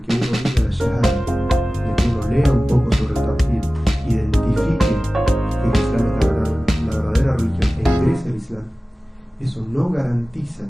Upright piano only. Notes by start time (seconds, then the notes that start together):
0.80 C#4 A#4
1.03 F4 C5
1.27 G#3 C4 F4
1.50 F4 C5
2.44 C#4 G#4
3.15 G#3 C#4 F4
4.33 G#3 C4 D#4
4.56 C#4 A#4
4.80 D#4 C5
5.15 F4 C#5
5.26 G#3 C4 D#4 C5
5.73 C4 G#4
6.20 G3 A#3 D#4 G4
7.85 F2 C4 F4 G#4